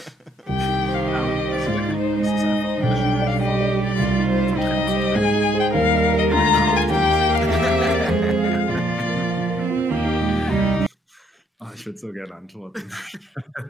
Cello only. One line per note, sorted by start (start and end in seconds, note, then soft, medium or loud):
0.49 1.69 D#3 soft
1.67 2.82 G#3 soft
2.83 5.17 G3 soft
5.16 5.76 G#3 medium
5.74 6.34 G3 medium
6.33 6.90 G#3 medium
6.90 8.11 A#3 medium
8.09 8.69 G#3 soft
8.70 8.99 F3 soft
9.00 9.62 F3 medium
9.61 9.93 C4 medium
9.91 10.20 A#3 soft
10.20 10.28 G#3 soft
10.50 10.79 G3 medium
10.79 10.87 G3 soft